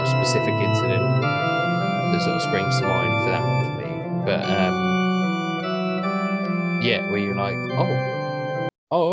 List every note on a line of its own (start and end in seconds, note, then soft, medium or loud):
0.00 0.19 C3 medium
0.00 0.78 E5 medium
0.00 0.78 B5 medium
0.00 0.78 E6 loud
0.22 0.39 B2 medium
0.42 0.75 A2 medium
0.82 0.99 B2 medium
0.82 1.16 E5 medium
0.82 1.16 E6 loud
1.02 1.18 C3 medium
1.22 1.38 D3 medium
1.22 2.78 F5 medium
1.22 2.78 D6 medium
1.22 2.78 F6 loud
1.41 1.58 E3 medium
1.61 1.78 F3 medium
1.81 1.98 G3 medium
2.02 2.19 F3 medium
2.21 2.38 E3 medium
2.42 2.59 D3 medium
2.63 2.80 C3 medium
2.82 2.99 B2 medium
2.82 3.60 D5 medium
2.82 3.60 A5 medium
2.82 3.60 D6 loud
3.02 3.19 A2 medium
3.22 3.39 B2 medium
3.42 3.59 C3 medium
3.62 3.79 D3 medium
3.83 4.00 E3 medium
4.03 4.20 F3 medium
4.23 4.40 G3 medium
4.43 5.21 F#3 medium
4.43 5.60 F#5 medium
4.43 5.59 D6 medium
4.43 5.59 F#6 loud
5.23 5.57 E3 medium
5.63 5.97 F#3 medium
5.63 5.97 E5 medium
5.63 5.97 E6 medium
6.03 6.38 G3 medium
6.03 7.66 D5 medium
6.03 7.66 D6 medium
6.44 6.79 F3 medium
6.85 7.21 G3 medium
7.28 7.64 B2 medium
7.69 8.06 C3 medium
7.69 8.69 C5 soft
7.69 8.69 G5 soft
7.69 8.69 C6 medium
8.13 8.49 D3 medium
8.55 8.69 E3 medium